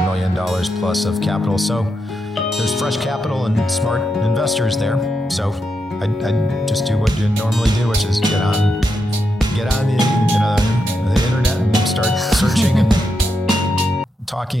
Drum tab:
HH |------|------|------|------|
SD |------|------|------|------|
BD |------|------|------|------|

HH |xxxxxx|xxxxxx|xxxxxx|xxxxxx|
SD |o-o-o-|o-o-o-|o-o-o-|o-o-o-|
BD |o-o---|o-o---|o-o---|o-o---|